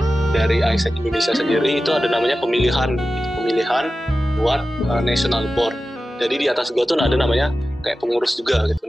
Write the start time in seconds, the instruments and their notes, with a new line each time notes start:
Already playing: string section F3 F4 G4 D5, grand piano D#4 F4 G4 D5
0.00 fingered electric bass D2, tenor saxophone A#4
0.37 fingered electric bass D#2
1.12 tenor saxophone F4, muted fingered electric bass stroke
1.31 tenor saxophone D#4
1.47 grand piano D#3 D4 F4 F#4, tenor saxophone D4
1.57 grand piano G4
1.87 tenor saxophone F4
2.56 fingered electric bass B1, grand piano A3 B3
2.60 grand piano E3 C#4
2.98 tenor saxophone F#4
3.34 muted fingered electric bass stroke
3.72 tenor saxophone E4
4.08 fingered electric bass C#2, tenor saxophone D#4
4.46 fingered electric bass A#1
4.78 grand piano B2 A3
4.83 fingered electric bass B1, grand piano C#4 E4, tenor saxophone C#4
4.91 grand piano F#4
5.57 muted fingered electric bass stroke
5.97 tenor saxophone B3
7.00 grand piano C#3 B3
7.05 fingered electric bass C#2, grand piano D#4 F#4
7.79 muted fingered electric bass stroke
8.53 fingered electric bass D#2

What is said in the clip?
dari ISEC Indonesia sendiri itu ada namanya pemilihan itu pemilihan buat uh, national board. Jadi di atas gua tuh ada namanya kayak pengurus juga gitu.